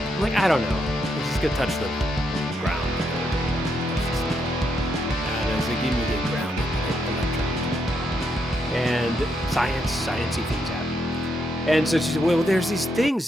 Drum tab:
CC |x-x-x-x-x-x-x-x-|x-x-x-x-x-x-x---|x-x-x-x-x-x-x-x-|x-x-x-x-x-x-x-x-|
HH |----------------|----------------|----------------|----------------|
SD |----o-------o---|----o-------o-o-|----o-------o---|----o-------o---|
T1 |----------------|----------------|----------------|----------------|
T2 |----------------|----------------|----------------|----------------|
FT |----------------|----------------|----------------|----------------|
BD |--o-----o-o-----|o-o-----o-o-----|o-o-----o-o-----|o-o-----o-o---o-|

CC |x-x-x-x-x-x-x-x-|x-x-x-x-x-x-----|x---------------|----------------|
HH |----------------|----------------|----o---o---o---|o---o-----------|
SD |----o-------o---|----o-------o-o-|----o-------o---|----o---o-------|
T1 |----------------|----------------|----------------|----------o-----|
T2 |----------------|----------------|----------------|------------o---|
FT |----------------|----------------|----------------|--------------o-|
BD |--o-----o-o-----|o-o-----o-o-----|o--o--o-o-------|o--o--o-o-------|

CC |x---------------|----------------|
HH |----------------|----------------|
SD |o---------------|----------------|
T1 |----------------|----------------|
T2 |----------------|----------------|
FT |----------------|----------------|
BD |o---------------|----------------|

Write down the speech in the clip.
I'm like, "I don't know. You just to touch the ground, the dirt, or whatever, touch the snow." And I said, "Again, you get grounded, and you get electrons or whatever." And science, sciency things happen. And so she said, "Well, there's these things.